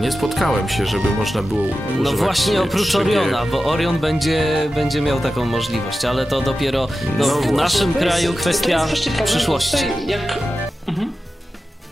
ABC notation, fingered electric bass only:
X:1
M:4/4
L:1/8
Q:1/4=179
K:Gm
V:1 name="Fingered electric bass" clef=bass
G,,,2 G,,,2 B,,,2 G,,,2 | G,,,4 B,,,2 B,,,2 | G,,,4 B,,,2 B,,,2 | F,,,4 A,,,2 A,,,2 |
G,,,4 B,,,2 B,,,2 | G,,,4 B,,,2 B,,,2 | G,,,4 B,,,2 B,,,2 | F,,,4 A,,,2 A,,,2 |]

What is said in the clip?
Nie spotkałem się, żeby można było no używać No właśnie oprócz 3G. Oriona, bo Orion będzie, będzie miał taką możliwość, ale to dopiero no, no w naszym kraju jest, kwestia przyszłości. Tutaj jak... Mhm.